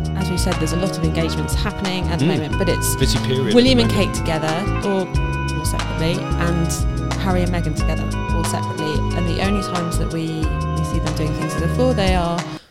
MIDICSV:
0, 0, Header, 1, 7, 480
1, 0, Start_track
1, 0, Key_signature, 5, "minor"
1, 0, Tempo, 659341
1, 1827, Time_signature, 4, 2, 24, 8
1, 9152, End_track
2, 0, Start_track
2, 0, Title_t, "Synth texture"
2, 0, Program_c, 0, 99
2, 0, Note_on_c, 0, 78, 69
2, 9152, Note_off_c, 0, 78, 0
2, 9152, End_track
3, 0, Start_track
3, 0, Title_t, "Pedal steel guitar"
3, 0, Program_c, 1, 26
3, 150, Note_on_c, 1, 70, 87
3, 393, Note_off_c, 1, 70, 0
3, 396, Note_on_c, 1, 73, 98
3, 877, Note_off_c, 1, 73, 0
3, 880, Note_on_c, 1, 70, 79
3, 1564, Note_off_c, 1, 70, 0
3, 1840, Note_on_c, 1, 71, 100
3, 2792, Note_off_c, 1, 71, 0
3, 2794, Note_on_c, 1, 72, 103
3, 3033, Note_on_c, 1, 69, 90
3, 3037, Note_off_c, 1, 72, 0
3, 3267, Note_on_c, 1, 67, 83
3, 3277, Note_off_c, 1, 69, 0
3, 3463, Note_on_c, 1, 72, 75
3, 3464, Note_off_c, 1, 67, 0
3, 3509, Note_off_c, 1, 72, 0
3, 3513, Note_on_c, 1, 71, 96
3, 3577, Note_off_c, 1, 71, 0
3, 3755, Note_on_c, 1, 71, 97
3, 4202, Note_off_c, 1, 71, 0
3, 4233, Note_on_c, 1, 70, 89
3, 4476, Note_on_c, 1, 68, 79
3, 4477, Note_off_c, 1, 70, 0
3, 5162, Note_off_c, 1, 68, 0
3, 5679, Note_on_c, 1, 73, 93
3, 5918, Note_off_c, 1, 73, 0
3, 5921, Note_on_c, 1, 71, 89
3, 6389, Note_off_c, 1, 71, 0
3, 6397, Note_on_c, 1, 71, 86
3, 6615, Note_off_c, 1, 71, 0
3, 6632, Note_on_c, 1, 73, 95
3, 6853, Note_off_c, 1, 73, 0
3, 6873, Note_on_c, 1, 75, 97
3, 7321, Note_off_c, 1, 75, 0
3, 7597, Note_on_c, 1, 72, 98
3, 8309, Note_off_c, 1, 72, 0
3, 8312, Note_on_c, 1, 73, 107
3, 8770, Note_off_c, 1, 73, 0
3, 8770, Note_on_c, 1, 72, 107
3, 9000, Note_off_c, 1, 72, 0
3, 9152, End_track
4, 0, Start_track
4, 0, Title_t, "Tine electric piano"
4, 0, Program_c, 2, 4
4, 0, Note_on_c, 2, 51, 80
4, 0, Note_on_c, 2, 63, 70
4, 0, Note_on_c, 2, 66, 71
4, 0, Note_on_c, 2, 73, 70
4, 0, Note_on_c, 2, 77, 81
4, 26, Control_c, 2, 64, 127
4, 586, Note_off_c, 2, 51, 0
4, 592, Note_off_c, 2, 63, 0
4, 598, Note_off_c, 2, 66, 0
4, 602, Note_on_c, 2, 51, 92
4, 604, Note_off_c, 2, 73, 0
4, 610, Note_off_c, 2, 77, 0
4, 614, Note_on_c, 2, 63, 73
4, 625, Note_on_c, 2, 66, 77
4, 638, Note_on_c, 2, 73, 80
4, 650, Note_on_c, 2, 75, 96
4, 1560, Note_off_c, 2, 51, 0
4, 1567, Note_off_c, 2, 63, 0
4, 1572, Note_off_c, 2, 66, 0
4, 1578, Note_off_c, 2, 73, 0
4, 1584, Note_off_c, 2, 75, 0
4, 1596, Control_c, 2, 64, 0
4, 1735, Control_c, 2, 64, 127
4, 1803, Note_on_c, 2, 57, 72
4, 1816, Note_on_c, 2, 64, 64
4, 1829, Note_on_c, 2, 67, 63
4, 1841, Note_on_c, 2, 71, 64
4, 1851, Note_on_c, 2, 60, 80
4, 2507, Note_off_c, 2, 57, 0
4, 2514, Note_off_c, 2, 64, 0
4, 2520, Note_off_c, 2, 67, 0
4, 2526, Note_off_c, 2, 71, 0
4, 2532, Note_off_c, 2, 60, 0
4, 2539, Note_on_c, 2, 57, 71
4, 2545, Note_on_c, 2, 64, 62
4, 2551, Note_on_c, 2, 67, 63
4, 2558, Note_on_c, 2, 71, 64
4, 2562, Note_on_c, 2, 60, 76
4, 2996, Note_off_c, 2, 57, 0
4, 2998, Note_off_c, 2, 64, 0
4, 3001, Note_off_c, 2, 67, 0
4, 3004, Note_on_c, 2, 57, 86
4, 3005, Note_off_c, 2, 71, 0
4, 3007, Note_off_c, 2, 60, 0
4, 3014, Note_on_c, 2, 64, 84
4, 3026, Note_on_c, 2, 67, 77
4, 3039, Note_on_c, 2, 71, 84
4, 3050, Note_on_c, 2, 72, 103
4, 3708, Note_off_c, 2, 57, 0
4, 3713, Note_off_c, 2, 64, 0
4, 3719, Note_off_c, 2, 67, 0
4, 3724, Note_on_c, 2, 49, 77
4, 3725, Note_off_c, 2, 71, 0
4, 3731, Note_off_c, 2, 72, 0
4, 3734, Note_on_c, 2, 61, 68
4, 3744, Note_on_c, 2, 64, 72
4, 3756, Control_c, 2, 64, 0
4, 3758, Note_on_c, 2, 71, 72
4, 3769, Note_on_c, 2, 75, 87
4, 3891, Control_c, 2, 64, 127
4, 4428, Note_off_c, 2, 49, 0
4, 4433, Note_off_c, 2, 61, 0
4, 4438, Note_off_c, 2, 64, 0
4, 4444, Note_on_c, 2, 49, 83
4, 4445, Note_off_c, 2, 71, 0
4, 4450, Note_off_c, 2, 75, 0
4, 4453, Note_on_c, 2, 61, 75
4, 4467, Note_on_c, 2, 64, 78
4, 4479, Note_on_c, 2, 71, 75
4, 4491, Note_on_c, 2, 73, 96
4, 5036, Note_off_c, 2, 49, 0
4, 5041, Note_off_c, 2, 61, 0
4, 5048, Note_off_c, 2, 64, 0
4, 5048, Note_on_c, 2, 49, 72
4, 5054, Note_off_c, 2, 71, 0
4, 5060, Note_off_c, 2, 73, 0
4, 5060, Note_on_c, 2, 61, 64
4, 5072, Note_on_c, 2, 64, 64
4, 5084, Note_on_c, 2, 71, 62
4, 5096, Note_on_c, 2, 75, 76
4, 5627, Note_off_c, 2, 49, 0
4, 5633, Note_off_c, 2, 61, 0
4, 5639, Note_off_c, 2, 64, 0
4, 5642, Note_on_c, 2, 56, 69
4, 5645, Note_off_c, 2, 71, 0
4, 5651, Note_off_c, 2, 75, 0
4, 5654, Note_on_c, 2, 63, 65
4, 5666, Note_on_c, 2, 68, 67
4, 5676, Control_c, 2, 64, 0
4, 5679, Note_on_c, 2, 71, 65
4, 5689, Note_on_c, 2, 78, 79
4, 5788, Control_c, 2, 64, 127
4, 6347, Note_off_c, 2, 56, 0
4, 6353, Note_off_c, 2, 63, 0
4, 6359, Note_off_c, 2, 68, 0
4, 6365, Note_off_c, 2, 71, 0
4, 6371, Note_off_c, 2, 78, 0
4, 6376, Note_on_c, 2, 56, 72
4, 6382, Note_on_c, 2, 63, 59
4, 6389, Note_on_c, 2, 68, 67
4, 6396, Note_on_c, 2, 71, 58
4, 6399, Note_on_c, 2, 78, 74
4, 6834, Note_off_c, 2, 56, 0
4, 6837, Note_off_c, 2, 63, 0
4, 6840, Note_off_c, 2, 68, 0
4, 6844, Note_off_c, 2, 71, 0
4, 6845, Note_on_c, 2, 56, 91
4, 6846, Note_off_c, 2, 78, 0
4, 6860, Note_on_c, 2, 63, 88
4, 6870, Note_on_c, 2, 70, 83
4, 6883, Note_on_c, 2, 71, 85
4, 6894, Note_on_c, 2, 78, 104
4, 7548, Note_off_c, 2, 56, 0
4, 7556, Note_off_c, 2, 63, 0
4, 7561, Note_off_c, 2, 70, 0
4, 7565, Note_on_c, 2, 51, 81
4, 7567, Note_off_c, 2, 71, 0
4, 7573, Note_off_c, 2, 78, 0
4, 7578, Note_on_c, 2, 63, 70
4, 7590, Note_on_c, 2, 66, 70
4, 7595, Control_c, 2, 64, 0
4, 7602, Note_on_c, 2, 61, 76
4, 7613, Note_on_c, 2, 77, 90
4, 7708, Control_c, 2, 64, 127
4, 8268, Note_off_c, 2, 51, 0
4, 8275, Note_off_c, 2, 63, 0
4, 8281, Note_off_c, 2, 66, 0
4, 8283, Note_on_c, 2, 51, 92
4, 8287, Note_off_c, 2, 61, 0
4, 8292, Note_off_c, 2, 77, 0
4, 8295, Note_on_c, 2, 63, 83
4, 8307, Note_on_c, 2, 66, 81
4, 8318, Note_on_c, 2, 73, 86
4, 8328, Note_on_c, 2, 75, 97
4, 9152, Note_off_c, 2, 51, 0
4, 9152, Note_off_c, 2, 63, 0
4, 9152, Note_off_c, 2, 66, 0
4, 9152, Note_off_c, 2, 73, 0
4, 9152, Note_off_c, 2, 75, 0
4, 9152, End_track
5, 0, Start_track
5, 0, Title_t, "Analog synth pad"
5, 0, Program_c, 3, 89
5, 0, Note_on_c, 3, 49, 78
5, 0, Note_on_c, 3, 54, 69
5, 0, Note_on_c, 3, 63, 67
5, 0, Note_on_c, 3, 75, 83
5, 1569, Note_off_c, 3, 49, 0
5, 1570, Note_off_c, 3, 54, 0
5, 1571, Note_off_c, 3, 63, 0
5, 1571, Note_off_c, 3, 75, 0
5, 1583, Note_on_c, 3, 57, 79
5, 1583, Note_on_c, 3, 67, 88
5, 1585, Note_on_c, 3, 48, 78
5, 3723, Note_off_c, 3, 57, 0
5, 3723, Note_off_c, 3, 67, 0
5, 3724, Note_off_c, 3, 48, 0
5, 3747, Note_on_c, 3, 75, 81
5, 3748, Note_on_c, 3, 49, 75
5, 3751, Note_on_c, 3, 52, 72
5, 5648, Note_off_c, 3, 49, 0
5, 5648, Note_off_c, 3, 75, 0
5, 5649, Note_off_c, 3, 52, 0
5, 5664, Note_on_c, 3, 56, 71
5, 5664, Note_on_c, 3, 66, 87
5, 5667, Note_on_c, 3, 46, 75
5, 7566, Note_off_c, 3, 56, 0
5, 7566, Note_off_c, 3, 66, 0
5, 7567, Note_off_c, 3, 46, 0
5, 7584, Note_on_c, 3, 49, 77
5, 7586, Note_on_c, 3, 54, 71
5, 7586, Note_on_c, 3, 63, 73
5, 7587, Note_on_c, 3, 75, 88
5, 9152, Note_off_c, 3, 49, 0
5, 9152, Note_off_c, 3, 54, 0
5, 9152, Note_off_c, 3, 63, 0
5, 9152, Note_off_c, 3, 75, 0
5, 9152, End_track
6, 0, Start_track
6, 0, Title_t, "Fretless electric bass"
6, 0, Program_c, 4, 35
6, 0, Note_on_c, 4, 39, 83
6, 212, Note_off_c, 4, 39, 0
6, 270, Note_on_c, 4, 34, 77
6, 573, Note_off_c, 4, 34, 0
6, 752, Note_on_c, 4, 39, 91
6, 1054, Note_off_c, 4, 39, 0
6, 1104, Note_on_c, 4, 37, 88
6, 1195, Note_off_c, 4, 37, 0
6, 1472, Note_on_c, 4, 39, 86
6, 1554, Note_off_c, 4, 39, 0
6, 1826, Note_on_c, 4, 33, 82
6, 2134, Note_off_c, 4, 33, 0
6, 2193, Note_on_c, 4, 45, 79
6, 2494, Note_off_c, 4, 45, 0
6, 2671, Note_on_c, 4, 33, 86
6, 2973, Note_off_c, 4, 33, 0
6, 3026, Note_on_c, 4, 31, 83
6, 3116, Note_off_c, 4, 31, 0
6, 3395, Note_on_c, 4, 33, 94
6, 3475, Note_off_c, 4, 33, 0
6, 3743, Note_on_c, 4, 37, 90
6, 4053, Note_off_c, 4, 37, 0
6, 4109, Note_on_c, 4, 32, 75
6, 4412, Note_off_c, 4, 32, 0
6, 4591, Note_on_c, 4, 37, 88
6, 4893, Note_off_c, 4, 37, 0
6, 4944, Note_on_c, 4, 35, 84
6, 5311, Note_on_c, 4, 32, 75
6, 5322, Note_off_c, 4, 35, 0
6, 5614, Note_off_c, 4, 32, 0
6, 5667, Note_on_c, 4, 32, 82
6, 5975, Note_off_c, 4, 32, 0
6, 6032, Note_on_c, 4, 44, 74
6, 6334, Note_off_c, 4, 44, 0
6, 6514, Note_on_c, 4, 32, 86
6, 6815, Note_off_c, 4, 32, 0
6, 6865, Note_on_c, 4, 30, 80
6, 6956, Note_off_c, 4, 30, 0
6, 7235, Note_on_c, 4, 32, 96
6, 7315, Note_off_c, 4, 32, 0
6, 7587, Note_on_c, 4, 39, 88
6, 7895, Note_off_c, 4, 39, 0
6, 7953, Note_on_c, 4, 34, 77
6, 8254, Note_off_c, 4, 34, 0
6, 8430, Note_on_c, 4, 39, 91
6, 8733, Note_off_c, 4, 39, 0
6, 8784, Note_on_c, 4, 37, 87
6, 8875, Note_off_c, 4, 37, 0
6, 9152, End_track
7, 0, Start_track
7, 0, Title_t, "Drums"
7, 34, Note_on_c, 9, 69, 39
7, 107, Note_off_c, 9, 69, 0
7, 151, Note_on_c, 9, 69, 71
7, 224, Note_off_c, 9, 69, 0
7, 269, Note_on_c, 9, 36, 62
7, 272, Note_on_c, 9, 69, 50
7, 342, Note_off_c, 9, 36, 0
7, 345, Note_off_c, 9, 69, 0
7, 382, Note_on_c, 9, 39, 90
7, 397, Note_on_c, 9, 69, 53
7, 455, Note_off_c, 9, 39, 0
7, 470, Note_off_c, 9, 69, 0
7, 513, Note_on_c, 9, 69, 39
7, 585, Note_off_c, 9, 69, 0
7, 627, Note_on_c, 9, 69, 76
7, 700, Note_off_c, 9, 69, 0
7, 756, Note_on_c, 9, 69, 48
7, 829, Note_off_c, 9, 69, 0
7, 874, Note_on_c, 9, 69, 58
7, 947, Note_off_c, 9, 69, 0
7, 994, Note_on_c, 9, 69, 38
7, 1067, Note_off_c, 9, 69, 0
7, 1104, Note_on_c, 9, 36, 103
7, 1111, Note_on_c, 9, 69, 81
7, 1177, Note_off_c, 9, 36, 0
7, 1184, Note_off_c, 9, 69, 0
7, 1235, Note_on_c, 9, 69, 46
7, 1308, Note_off_c, 9, 69, 0
7, 1350, Note_on_c, 9, 39, 90
7, 1351, Note_on_c, 9, 69, 50
7, 1423, Note_off_c, 9, 39, 0
7, 1424, Note_off_c, 9, 69, 0
7, 1484, Note_on_c, 9, 69, 38
7, 1557, Note_off_c, 9, 69, 0
7, 1594, Note_on_c, 9, 69, 74
7, 1667, Note_off_c, 9, 69, 0
7, 1714, Note_on_c, 9, 69, 48
7, 1786, Note_off_c, 9, 69, 0
7, 1826, Note_on_c, 9, 36, 105
7, 1837, Note_on_c, 9, 69, 58
7, 1898, Note_off_c, 9, 36, 0
7, 1909, Note_off_c, 9, 69, 0
7, 1960, Note_on_c, 9, 69, 39
7, 2032, Note_off_c, 9, 69, 0
7, 2075, Note_on_c, 9, 69, 73
7, 2148, Note_off_c, 9, 69, 0
7, 2192, Note_on_c, 9, 36, 106
7, 2204, Note_on_c, 9, 69, 47
7, 2265, Note_off_c, 9, 36, 0
7, 2276, Note_off_c, 9, 69, 0
7, 2304, Note_on_c, 9, 39, 88
7, 2310, Note_on_c, 9, 69, 59
7, 2376, Note_off_c, 9, 39, 0
7, 2383, Note_off_c, 9, 69, 0
7, 2441, Note_on_c, 9, 69, 44
7, 2513, Note_off_c, 9, 69, 0
7, 2554, Note_on_c, 9, 69, 79
7, 2627, Note_off_c, 9, 69, 0
7, 2678, Note_on_c, 9, 69, 53
7, 2751, Note_off_c, 9, 69, 0
7, 2797, Note_on_c, 9, 69, 51
7, 2870, Note_off_c, 9, 69, 0
7, 2920, Note_on_c, 9, 69, 38
7, 2993, Note_off_c, 9, 69, 0
7, 3025, Note_on_c, 9, 36, 63
7, 3033, Note_on_c, 9, 69, 85
7, 3098, Note_off_c, 9, 36, 0
7, 3106, Note_off_c, 9, 69, 0
7, 3165, Note_on_c, 9, 69, 46
7, 3238, Note_off_c, 9, 69, 0
7, 3267, Note_on_c, 9, 39, 98
7, 3271, Note_on_c, 9, 69, 56
7, 3340, Note_off_c, 9, 39, 0
7, 3344, Note_off_c, 9, 69, 0
7, 3402, Note_on_c, 9, 69, 37
7, 3475, Note_off_c, 9, 69, 0
7, 3513, Note_on_c, 9, 69, 78
7, 3586, Note_off_c, 9, 69, 0
7, 3636, Note_on_c, 9, 69, 45
7, 3709, Note_off_c, 9, 69, 0
7, 3745, Note_on_c, 9, 36, 105
7, 3749, Note_on_c, 9, 69, 65
7, 3818, Note_off_c, 9, 36, 0
7, 3821, Note_off_c, 9, 69, 0
7, 3879, Note_on_c, 9, 69, 44
7, 3952, Note_off_c, 9, 69, 0
7, 3992, Note_on_c, 9, 69, 83
7, 4065, Note_off_c, 9, 69, 0
7, 4111, Note_on_c, 9, 36, 58
7, 4119, Note_on_c, 9, 69, 48
7, 4183, Note_off_c, 9, 36, 0
7, 4192, Note_off_c, 9, 69, 0
7, 4223, Note_on_c, 9, 39, 100
7, 4233, Note_on_c, 9, 69, 61
7, 4295, Note_off_c, 9, 39, 0
7, 4306, Note_off_c, 9, 69, 0
7, 4357, Note_on_c, 9, 69, 46
7, 4430, Note_off_c, 9, 69, 0
7, 4469, Note_on_c, 9, 69, 80
7, 4542, Note_off_c, 9, 69, 0
7, 4597, Note_on_c, 9, 69, 49
7, 4670, Note_off_c, 9, 69, 0
7, 4709, Note_on_c, 9, 69, 59
7, 4782, Note_off_c, 9, 69, 0
7, 4837, Note_on_c, 9, 69, 39
7, 4910, Note_off_c, 9, 69, 0
7, 4945, Note_on_c, 9, 36, 101
7, 4953, Note_on_c, 9, 69, 86
7, 5017, Note_off_c, 9, 36, 0
7, 5026, Note_off_c, 9, 69, 0
7, 5073, Note_on_c, 9, 69, 54
7, 5146, Note_off_c, 9, 69, 0
7, 5182, Note_on_c, 9, 39, 96
7, 5190, Note_on_c, 9, 69, 60
7, 5254, Note_off_c, 9, 39, 0
7, 5262, Note_off_c, 9, 69, 0
7, 5315, Note_on_c, 9, 69, 41
7, 5387, Note_off_c, 9, 69, 0
7, 5433, Note_on_c, 9, 69, 85
7, 5505, Note_off_c, 9, 69, 0
7, 5560, Note_on_c, 9, 69, 48
7, 5633, Note_off_c, 9, 69, 0
7, 5666, Note_on_c, 9, 36, 106
7, 5672, Note_on_c, 9, 69, 54
7, 5739, Note_off_c, 9, 36, 0
7, 5745, Note_off_c, 9, 69, 0
7, 5799, Note_on_c, 9, 69, 39
7, 5872, Note_off_c, 9, 69, 0
7, 5906, Note_on_c, 9, 69, 78
7, 5979, Note_off_c, 9, 69, 0
7, 6032, Note_on_c, 9, 36, 95
7, 6037, Note_on_c, 9, 69, 43
7, 6105, Note_off_c, 9, 36, 0
7, 6110, Note_off_c, 9, 69, 0
7, 6150, Note_on_c, 9, 39, 87
7, 6154, Note_on_c, 9, 69, 61
7, 6223, Note_off_c, 9, 39, 0
7, 6226, Note_off_c, 9, 69, 0
7, 6280, Note_on_c, 9, 69, 42
7, 6353, Note_off_c, 9, 69, 0
7, 6390, Note_on_c, 9, 69, 86
7, 6463, Note_off_c, 9, 69, 0
7, 6515, Note_on_c, 9, 69, 42
7, 6588, Note_off_c, 9, 69, 0
7, 6628, Note_on_c, 9, 69, 53
7, 6701, Note_off_c, 9, 69, 0
7, 6752, Note_on_c, 9, 69, 40
7, 6825, Note_off_c, 9, 69, 0
7, 6866, Note_on_c, 9, 36, 58
7, 6874, Note_on_c, 9, 69, 86
7, 6939, Note_off_c, 9, 36, 0
7, 6947, Note_off_c, 9, 69, 0
7, 6997, Note_on_c, 9, 69, 48
7, 7069, Note_off_c, 9, 69, 0
7, 7105, Note_on_c, 9, 39, 86
7, 7113, Note_on_c, 9, 69, 53
7, 7178, Note_off_c, 9, 39, 0
7, 7185, Note_off_c, 9, 69, 0
7, 7239, Note_on_c, 9, 69, 37
7, 7312, Note_off_c, 9, 69, 0
7, 7357, Note_on_c, 9, 69, 82
7, 7430, Note_off_c, 9, 69, 0
7, 7474, Note_on_c, 9, 69, 51
7, 7547, Note_off_c, 9, 69, 0
7, 7586, Note_on_c, 9, 36, 97
7, 7590, Note_on_c, 9, 69, 53
7, 7659, Note_off_c, 9, 36, 0
7, 7663, Note_off_c, 9, 69, 0
7, 7723, Note_on_c, 9, 69, 38
7, 7796, Note_off_c, 9, 69, 0
7, 7837, Note_on_c, 9, 69, 79
7, 7910, Note_off_c, 9, 69, 0
7, 7952, Note_on_c, 9, 36, 59
7, 7963, Note_on_c, 9, 69, 45
7, 8025, Note_off_c, 9, 36, 0
7, 8036, Note_off_c, 9, 69, 0
7, 8061, Note_on_c, 9, 39, 105
7, 8075, Note_on_c, 9, 69, 61
7, 8134, Note_off_c, 9, 39, 0
7, 8148, Note_off_c, 9, 69, 0
7, 8199, Note_on_c, 9, 69, 42
7, 8272, Note_off_c, 9, 69, 0
7, 8308, Note_on_c, 9, 69, 77
7, 8380, Note_off_c, 9, 69, 0
7, 8430, Note_on_c, 9, 69, 47
7, 8503, Note_off_c, 9, 69, 0
7, 8548, Note_on_c, 9, 69, 53
7, 8620, Note_off_c, 9, 69, 0
7, 8667, Note_on_c, 9, 69, 42
7, 8740, Note_off_c, 9, 69, 0
7, 8785, Note_on_c, 9, 36, 93
7, 8787, Note_on_c, 9, 69, 82
7, 8857, Note_off_c, 9, 36, 0
7, 8860, Note_off_c, 9, 69, 0
7, 8913, Note_on_c, 9, 69, 47
7, 8986, Note_off_c, 9, 69, 0
7, 9020, Note_on_c, 9, 39, 87
7, 9031, Note_on_c, 9, 69, 58
7, 9092, Note_off_c, 9, 39, 0
7, 9104, Note_off_c, 9, 69, 0
7, 9152, End_track
0, 0, End_of_file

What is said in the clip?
as we've said, there's a lot of engagements happening at the Mm. moment, but it's Busy period. William and Kate together or or separately, and Harry and Meghan together or separately. And the only times that we we see them doing things as a four, they are